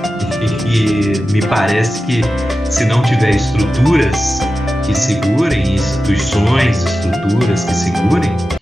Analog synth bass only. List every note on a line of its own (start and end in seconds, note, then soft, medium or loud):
2.23 2.79 C2 loud
2.77 3.29 C3 loud
3.32 4.37 C2 loud
4.41 4.97 C2 loud
4.96 5.47 C3 loud
5.50 6.28 C2 medium
6.32 7.15 F2 loud
7.14 7.65 F3 loud
7.68 8.46 F2 medium
8.50 8.58 D2 loud